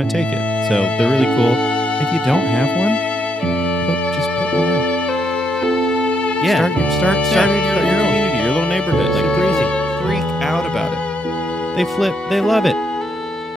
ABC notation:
X:1
M:3/4
L:1/8
Q:1/4=53
K:A
V:1 name="Violin"
e2 f2 e2 | d3 =c A2 | d2 e d c2 | B4- B z |]
V:2 name="Violin"
A6 | A6 | A4 A2 | G2 G F G A |]
V:3 name="Grand piano"
A,,2 [CEA]2 [CEA]2 | =F,,2 [=C=FA]2 [CFA]2 | D,,2 [D=FA]2 [D,,B,FA]2 | E,,2 [B,EG]2 [B,EG]2 |]